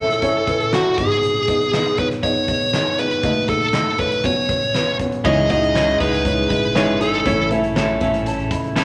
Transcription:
Already playing: A1 A2 C#4 E4 A4 C#5 D#5 E5
0.10 snare, closed hi-hat
0.22 C#4 E4 A4 C#5, kick, closed hi-hat
0.35 closed hi-hat
0.47 C#4 E4 A4 B4, kick, closed hi-hat
0.60 closed hi-hat
0.73 C#4 E4 F#4 A4 F#5, snare, clap
0.98 G#1 G#2 B3 D#4 G#4 D#5, kick, closed hi-hat
1.11 closed hi-hat
1.23 closed hi-hat
1.47 B3 D#4 G#4 D#5, kick, closed hi-hat
1.61 closed hi-hat
1.73 B3 D#4 G#4 D#5, snare, clap
1.86 closed hi-hat
1.97 B3 D#4 G#4 B4 C#5, kick, closed hi-hat
2.11 snare, closed hi-hat
2.23 B3 D#4 G#4 C#5 D#5, kick, closed hi-hat
2.36 closed hi-hat
2.48 B3 D#4 G#4 D#5, kick, closed hi-hat
2.61 closed hi-hat
2.73 B3 D#4 G#4 D#5, snare, clap
2.98 B3 D#4 G#4 B4 D#5, closed hi-hat
3.11 closed hi-hat
3.23 D#2 D#3 A3 D#4 F#4 D#5, kick, closed hi-hat
3.48 A3 D#4 F#4 G#4 A4, kick, closed hi-hat
3.61 closed hi-hat
3.73 A3 D#4 F#4 D#5, snare, clap
3.98 A3 D#4 F#4 B4 C#5, kick, closed hi-hat
4.12 closed hi-hat
4.24 B1 B2 B3 C#4 F#4 C#5, kick, closed hi-hat
4.49 B3 C#4 F#4 C#5, kick, closed hi-hat
4.62 closed hi-hat
4.75 B3 C#4 F#4 B4, snare, clap
4.87 closed hi-hat
4.99 B3 C#4 F#4 C#5, kick, closed hi-hat
5.12 closed hi-hat
5.24 C#2 C#3 E3 G#3 C#4 D#4 E4 G#4 C#5 D#5, kick, crash
5.49 G#3 C#4 D#4 E4 F#4 G#4 D#5, kick, closed hi-hat
5.63 closed hi-hat
5.75 G#3 C#4 D#4 E4 G#4 C#5, snare, clap
5.89 closed hi-hat
6.00 C#2 G#3 C#4 D#4 E4 G#4 B4, kick, closed hi-hat
6.13 snare, closed hi-hat
6.25 G#3 D#4 E4 C#5, kick, closed hi-hat
6.50 G#1 G#3 D#4 E4 D#5, kick, closed hi-hat
6.64 closed hi-hat
6.75 G#3 C#4 D#4 E4 G#4 C#5, snare, clap
7.00 G#3 C#4 D#4 E4 G#4 A4 C#5, closed hi-hat
7.14 closed hi-hat
7.25 A1 A2 E3 A3 C#4 E4 A4 C#5, kick, closed hi-hat
7.51 A3 C#4 E4 A4 E5, closed hi-hat
7.64 closed hi-hat
7.75 A3 C#4 E4 A4 C#5, snare, clap
8.01 A1 A3 C#4 E4 A4 E5, kick, closed hi-hat
8.14 closed hi-hat
8.26 C#5 A5, closed hi-hat
8.39 closed hi-hat
8.51 E1 D#5 B5, kick, closed hi-hat
8.64 closed hi-hat
8.76 F#1 A3 C#4 E4 A4 C#5 A5, snare, clap

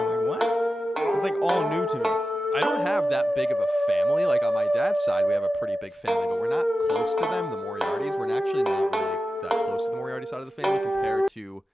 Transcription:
Already playing: A3 A4
0.41 A#3 A#4
0.96 G3 G4
1.49 A3 A4
1.98 A#4
2.05 A3 A4
2.62 D4 D5
6.06 A#3 A#4
6.73 A4
6.90 D4
6.96 A#3
7.18 A#3
7.23 A3 A4
7.81 G3 G4
8.66 G3
8.93 A3 A4
9.49 A#3 A#4
10.62 G3 G4

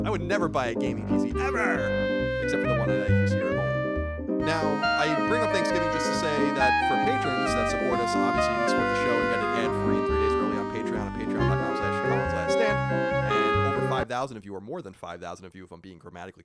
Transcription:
Already playing: G#1
0.20 C4 F4
0.30 G#3 C4 D#4
0.42 G#1
0.64 C4 F4
0.75 G#3 C4 D4
0.86 G1
1.09 G3 B3 D4
1.30 D2
1.35 G4
1.54 B3 F4 B4
1.64 G3 B3 D4
1.75 G1 C5
1.98 B3 D4
2.09 G3 B3 D4
2.20 B1
2.41 B3 D4 B4
2.51 G3 B3 D4
2.64 C2 D#5
2.77 D5
2.85 G3 C4 D#4 C5
3.08 G2 B4
3.29 C4 D#4 C5
3.41 G3 C4 D#4 D5
3.52 C2
3.73 C4 D#4
3.83 G3 C4 D#4
3.96 D#2
4.18 C4 D4
4.28 G3 C4 D#4
4.40 G#1 D#4
4.61 G#3 C4 D#4
4.83 D#2 F5
5.05 C4 D#4 D#5
5.16 G#3 C4 D#4
5.27 G#1
5.49 C4 D#4 D5
5.60 G#3 C4 D#4
5.71 G#1 C5
5.92 C4 D4 B4
6.04 G#3 C4 D#4
6.15 G#1
6.37 G#3 C4 D4
6.59 D#2 G#5
6.80 C4 F4 G5
6.92 G#3 C4 D4 G#4
7.03 G#1 G4
7.24 C4 F4 F5
7.35 G#3 C4 D#4
7.46 F#1 D#5
7.68 C4 D#4 D5
7.79 G#3 C4 F4
7.91 G1 F4
8.13 G3 B3 D4
8.34 D2 D#5
8.54 B3 F4 D5 D#5
8.66 G3 B3 D4 C5
8.78 G1 B4
8.99 B3 D4
9.09 G3 B3 D4
9.22 G1
9.42 B3 F4 G#4
9.53 G3 B3 F4
9.63 G1 D#4 G4
9.85 G3 B3 D4
10.08 D2 D4
10.29 B3 D4
10.39 G3 B3 D4
10.51 G1 D#4
10.73 B3 F4
10.83 G3 B3 F4
10.95 G1 D4
11.14 B3 D4
11.26 G3 B3 D4
11.38 C2 C#4 F4
11.49 G4
11.58 G3 C4 E4
11.70 G#4
11.82 G2 G#4
12.03 C2 G3 C4 G4 C5
12.25 E2
12.47 G3 C4 G4 C#5
12.68 C2
12.86 G3 C#5
12.90 C4 E4 C5
13.11 C2 C#5
13.22 C5
13.30 G3 C4 G#4
13.35 E4
13.54 G2
13.76 C2 G3 C4 G4
13.98 E2 C4

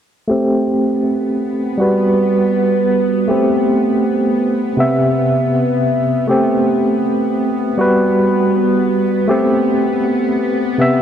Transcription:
0.27 A3 B3 C4 G4
1.78 G3 F#4 B4
3.28 A3 C4 G4
4.77 C3 B3 E5
6.27 A3 C4 G4
7.78 G3 F#4 B4
9.28 A3 C4 G4
10.78 C3 B3 E5

